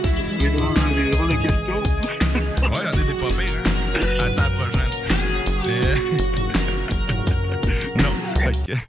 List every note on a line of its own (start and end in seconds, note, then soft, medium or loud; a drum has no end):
0.00 2.89 C#3 medium
0.00 2.89 E3 medium
0.00 2.89 G#3 medium
0.04 0.19 C#2 medium
0.04 0.79 E4 medium
0.04 2.90 D#5 medium
0.04 kick loud
0.04 closed hi-hat medium
0.40 0.70 C#2 medium
0.40 closed hi-hat medium
0.58 closed hi-hat medium
0.58 mid tom medium
0.76 1.06 C#2 loud
0.76 2.53 G#4 medium
0.76 snare loud
0.76 closed hi-hat medium
1.13 1.42 C#2 medium
1.13 kick medium
1.13 closed hi-hat medium
1.31 closed hi-hat medium
1.31 mid tom medium
1.49 1.78 G#1 medium
1.49 kick loud
1.49 closed hi-hat medium
1.85 2.00 C#2 loud
1.85 kick loud
1.85 closed hi-hat medium
2.03 closed hi-hat medium
2.21 2.51 C#2 loud
2.21 snare loud
2.21 closed hi-hat medium
2.57 2.72 C#2 loud
2.57 closed hi-hat medium
2.75 closed hi-hat medium
2.93 3.08 F#1 loud
2.93 8.66 A#2 medium
2.93 8.66 C#3 medium
2.93 8.66 F#3 medium
2.93 8.66 F#4 medium
2.93 3.31 F#4 loud
2.93 kick loud
2.93 closed hi-hat medium
3.29 3.59 F#1 medium
3.29 4.01 A#4 loud
3.29 closed hi-hat medium
3.48 closed hi-hat medium
3.66 3.95 F#1 loud
3.66 snare loud
3.66 closed hi-hat medium
4.02 4.31 F#1 medium
4.02 4.35 B4 loud
4.02 closed hi-hat medium
4.20 closed hi-hat medium
4.20 mid tom medium
4.38 4.68 F#2 medium
4.38 5.10 A#4 loud
4.38 kick loud
4.38 closed hi-hat medium
4.74 4.89 F#1 loud
4.74 kick loud
4.74 closed hi-hat medium
4.92 closed hi-hat medium
5.10 5.40 F#1 loud
5.10 5.65 G#4 medium
5.10 snare loud
5.10 closed hi-hat medium
5.46 5.61 F#1 medium
5.46 closed hi-hat medium
5.64 5.82 F#4 medium
5.64 closed hi-hat medium
5.82 5.97 F#1 loud
5.82 6.57 F#4 loud
5.82 kick loud
5.82 closed hi-hat medium
6.19 6.48 F#1 medium
6.19 closed hi-hat medium
6.37 closed hi-hat medium
6.37 mid tom medium
6.55 6.84 F#1 loud
6.55 8.31 A#4 medium
6.55 snare loud
6.55 closed hi-hat medium
6.91 7.21 F#1 medium
6.91 kick medium
6.91 closed hi-hat medium
7.09 closed hi-hat medium
7.09 mid tom medium
7.27 7.57 F#2 medium
7.27 kick loud
7.27 closed hi-hat medium
7.63 7.78 F#1 loud
7.63 kick loud
7.63 closed hi-hat medium
7.81 closed hi-hat medium
7.99 8.14 F#1 medium
7.99 snare loud
7.99 closed hi-hat medium
8.36 8.65 C#2 loud
8.36 closed hi-hat medium
8.54 closed hi-hat medium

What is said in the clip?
Vous avez des, drôles de questions. Ouais, on est des pas pires, hein? Attends la prochaine. Mais... non? Que-